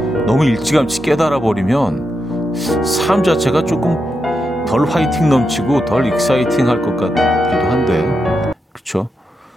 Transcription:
Already playing: G#1 F3 B3 D#4 F#4 G#4 D#5 F5
0.15 A#1 D#4 A#4
0.61 F#3 A#3 D#4
1.03 F#3 A#3 D#4
1.46 A#1
1.88 F3 A#3 D4
2.30 F3 A#3 D4
2.66 D#2 A#4
2.70 D#4 F#4
2.90 A#3
3.08 D#4 F#4 A#4 C#5
3.29 A#3
3.48 F#3
3.67 A#2
3.84 D#2 G#4 B4 D#5
4.07 B3
4.24 F4 G#4 B4 F5
4.44 B3
4.64 G#3
4.82 D#3
4.94 D2
4.99 F#5
5.20 F4
5.37 A#3 F5
5.58 F4
5.74 A#3 D5
5.93 F3 D#5
6.11 A#3 F4 A#4 D5
6.31 F4
6.46 D4 D#4 F4 A#4
6.65 F4
6.83 F3
7.01 F4
7.15 D#2 A#4 D#5 F#5
7.36 A#3
7.52 D#4 F#4 A#4 D#5
7.73 A#3
7.91 F#3
8.10 A#2
8.25 G#1 C#5
8.47 D#4

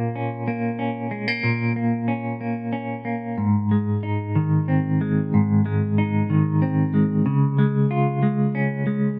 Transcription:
Already playing: A#2 A#3 C#4
0.16 C#4
0.48 A#3
0.79 C#4
1.11 G#3
1.28 A#3
1.43 A#2
1.76 A#3
2.08 C#4
2.41 A#3
2.73 C#4
3.05 A#3
3.38 G#2
3.71 G#3
4.03 D#4
4.35 D#3
4.68 C4
5.01 G#3
5.34 G#2
5.66 G#3
5.98 D#4
6.30 D#3
6.62 C4
6.94 G#3
7.26 C#3
7.58 G#3
7.91 F4
8.23 G#3
8.55 C#4
8.87 G#3

